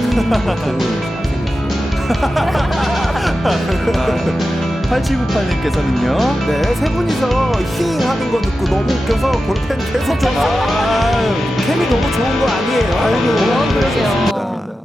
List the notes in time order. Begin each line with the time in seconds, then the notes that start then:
Already playing: A2 E3 A3 C#4 E4
0.12 A1 E4, kick, closed hi-hat
0.34 A1 A3, kick, closed hi-hat
0.57 E3, closed hi-hat
0.79 A3, snare, closed hi-hat
1.02 E4, closed hi-hat
1.24 C#2 C#3, kick, closed hi-hat
1.47 C#2 G#3, kick, closed hi-hat
1.70 C#4, snare, closed hi-hat
1.92 C#2 E4, kick, closed hi-hat
2.14 C#2 G#3, kick, high tom
2.37 C#2 E3, mid tom
2.59 G#3, kick
2.71 snare
2.82 E4, snare
2.93 snare
3.04 E2, kick, closed hi-hat
3.27 E2 G3, kick, closed hi-hat
3.49 B3, snare, closed hi-hat
3.72 E2 E4, kick, closed hi-hat
3.94 E2 G3, kick, closed hi-hat
4.17 E3, closed hi-hat
4.39 G3, snare, closed hi-hat
4.62 E4, closed hi-hat
4.84 C2 C3, kick, closed hi-hat
5.06 C2 G3, kick, closed hi-hat
5.28 C4, snare, closed hi-hat
5.51 C2 E4, kick, closed hi-hat
5.74 C2 G3, kick, closed hi-hat
5.96 C2 E3, closed hi-hat
6.18 G3, snare, closed hi-hat
6.41 E4, closed hi-hat
6.63 A1 A2, kick, closed hi-hat
6.86 A1 A3, kick, closed hi-hat
7.08 C#4, snare, closed hi-hat
7.31 A1 E4, kick, closed hi-hat
7.53 A1 A3, kick, closed hi-hat
7.66 snare
7.77 E3, closed hi-hat
7.99 A3, snare, closed hi-hat
8.21 E4, closed hi-hat
8.44 C#2 C#3, kick, closed hi-hat
8.66 C#2 G#3, kick, closed hi-hat
8.88 C#4, snare, closed hi-hat
9.11 C#2 E4, kick, closed hi-hat
9.33 D2 D3, kick, closed hi-hat
9.56 D2 D3, kick, closed hi-hat
9.79 A3, snare
10.01 F#4, mid tom
10.12 floor tom
10.23 G1 G2 D3 G3 B3 D4 G4, kick, crash
10.45 G2 D3 G3 B3 D4 G4, open hi-hat
10.68 G2 D3 G3 B3 D4 G4, snare, open hi-hat
10.90 G2 D3 G3 B3 D4 G4, open hi-hat
11.02 G1, kick
11.13 B1 G2 D3 G3, kick, open hi-hat
11.35 G2 D3 G3, open hi-hat
11.57 G2 D3 G3 B3 D4 G4, snare, open hi-hat
11.80 G2 D3 G3 B3 D4 G4, open hi-hat
11.92 E2, kick
12.02 A1 A2 E3 A3 C#4 E4, kick, open hi-hat
12.24 F#1 A2 E3 A3 C#4 E4, open hi-hat
12.47 A2 E3 A3 C#4 E4, snare, open hi-hat
12.70 A2 E3 A3 C#4 E4, open hi-hat
12.81 E2, kick
12.92 A1 A2 E3 A3, kick, open hi-hat
13.15 A2 E3 A3, open hi-hat
13.37 A2 E3 A3 C#4 E4, snare, open hi-hat
13.59 A1 A2 E3 A3 C#4 E4, open hi-hat
13.70 F#1, kick
13.81 F1 F2 C3 F3 A3 C4 F4, kick, open hi-hat
14.04 F2 C3 F3 A3 C4 F4, open hi-hat
14.26 F2 C3 F3 A3 C4, snare, open hi-hat